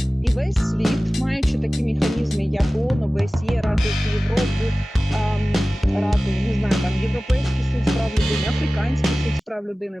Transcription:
Already playing: C2
0.27 C2, kick, closed hi-hat
0.56 A1, kick, closed hi-hat
0.85 snare, closed hi-hat
1.14 closed hi-hat
1.43 D2, kick, closed hi-hat
1.73 closed hi-hat
2.02 snare, closed hi-hat
2.16 D2
2.31 closed hi-hat
2.60 D2, kick, snare
2.90 D2, high tom
3.19 mid tom
3.34 mid tom
3.49 B1, floor tom
3.64 A1, floor tom
3.78 G1, kick, crash
4.37 snare, ride bell
4.95 G1, kick, ride bell
5.11 snare
5.54 snare, ride bell
5.83 G2, kick
6.13 C2, kick, ride bell
6.71 snare, ride bell
7.30 C2, kick, ride bell
7.44 snare
7.87 snare, ride bell
8.16 D2, kick, crash
8.32 snare
8.46 D2
9.04 snare, ride bell

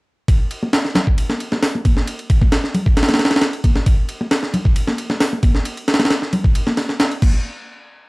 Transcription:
0.28 kick, ride
0.51 ride
0.63 muted conga
0.73 snare, ride
0.85 snare
0.95 snare, ride, low conga
1.07 kick
1.18 ride
1.29 snare, high conga
1.40 ride
1.52 snare, muted conga
1.63 snare, open hi-hat
1.75 muted conga
1.85 kick, ride, high conga
1.97 snare
2.07 ride
2.19 ride
2.30 kick, ride
2.41 kick, muted conga
2.52 snare, ride
2.64 snare
2.74 ride, low conga
2.86 kick
2.97 snare, ride
3.03 snare, ride
3.09 snare, ride, high conga
3.14 snare, ride
3.19 snare, ride
3.25 snare, ride
3.31 snare, ride
3.36 snare, ride
3.41 snare, ride
3.53 ride
3.64 kick, ride, high conga
3.76 snare, muted conga
3.86 kick, ride
4.09 ride
4.21 muted conga
4.31 snare, ride
4.43 snare
4.54 ride, low conga
4.65 kick
4.76 ride
4.87 snare, high conga
4.98 ride
5.10 snare, muted conga
5.20 snare, open hi-hat
5.33 muted conga
5.43 kick, ride, high conga
5.55 snare
5.65 ride
5.77 ride
5.88 snare, ride
5.94 snare, ride
5.99 snare, ride, muted conga
6.05 snare, ride
6.10 snare, ride
6.22 snare
6.33 ride, low conga
6.44 kick
6.55 ride
6.67 snare, high conga
6.77 snare, ride
6.89 snare
7.00 snare, ride
7.11 ride
7.22 kick, crash, high conga
7.34 muted conga

